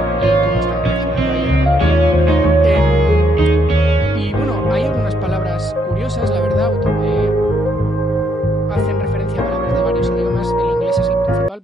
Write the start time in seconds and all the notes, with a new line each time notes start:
Already playing: A#1 A#2 F3 A#3 C#4 C5 C#5 D#5
0.22 G#1 F4 C#5
0.54 A#1 D#5
0.85 A#1 C#4
1.17 A#1 C4 D#5
1.49 C#2
1.65 F5
1.80 D#2 A#2 G#3 C#4 D#4 C#5
2.12 D#2 C5
2.27 G#3 D#4 C#5
2.44 D#2 G#3 D#4 C#5
2.75 C#2 G#4 A#4
3.07 D#2 G#4
3.38 D#2 D#4
3.70 D#2 C#4
4.01 G1
4.33 G#1 G#2 D#3 G#3 G4 C5
4.64 G#1 G#3 G4 C5
4.82 D#5
4.96 G#1
5.27 G#1 D#5
5.76 C5
5.90 G#1
6.22 G1 G#3 G4 C5
6.53 G1
6.72 A#4
6.84 G#1 G#2 D#3 G#3 G4 C5
6.88 G#4
7.16 G#1 G#3 G4 C5
7.35 G#4
7.47 G#1 A#4
7.65 C5
7.79 G#1 C5
8.43 G#1
8.75 G1 G#3 G4 A#4
9.07 G#1
9.38 A#1 A#2 F3 A#3 C#4 C5 C#5
9.70 A#1 A#3 C#4 C5
9.85 A#4
10.02 A#1
10.33 A#1 A#4
10.80 C#5
10.97 A#1
11.27 G#1 A#3 C#4 F4 C#5